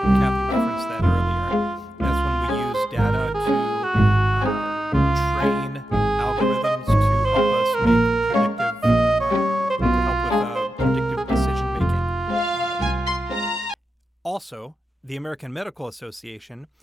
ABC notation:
X:1
M:4/4
L:1/16
Q:1/4=122
K:Fm
V:1 name="Violin section"
z4 =e4 z4 f4 | z4 a4 z4 a4 | z4 a4 z4 a4 | z4 a4 z4 f4 |
z4 f4 z4 g4 | z4 f4 f4 =e4 | z4 f4 a2 c'2 b3 a |]
V:2 name="Cor anglais"
G4 =E4 F6 z2 | F4 A2 c2 B3 A4 _G- | _G4 E4 F6 z2 | A4 c2 e2 d3 c4 B |
B4 d2 f2 e3 d4 c | F4 ^G2 c2 B3 A =G4 | F12- F2 z2 |]
V:3 name="Violin section"
z4 C4 z4 C4 | z4 D4 z4 D4 | z4 C4 z4 D4 | z4 C4 z4 C4 |
z4 D4 z4 D4 | z4 =D4 C4 C4 | z4 C4 z4 C4 |]
V:4 name="Viola section" clef=bass
z4 B,4 z4 A,4 | z4 A,4 z4 A,4 | z4 A,4 z4 A,4 | z4 A,4 z4 A,4 |
z4 A,4 z4 G,4 | z4 ^G,4 A,4 B,4 | z4 A,4 z4 A,4 |]
V:5 name="Cello section" clef=bass
C,,4 z4 F,,4 z4 | D,,4 z4 A,,4 z4 | A,,4 z4 D,4 z4 | A,,4 z4 A,,4 z4 |
B,,4 z4 B,,4 z4 | =B,,4 z4 C,4 C,4 | F,,4 z4 C,,4 z4 |]
V:6 name="Double bass section" clef=bass
C,,4 z4 F,,,4 z4 | D,,4 z4 A,,,4 z4 | A,,,4 z4 D,,4 z4 | A,,,4 z4 A,,,4 z4 |
B,,,4 z4 B,,,4 z4 | =B,,,4 z4 C,,4 C,,4 | F,,,4 z4 C,,4 z4 |]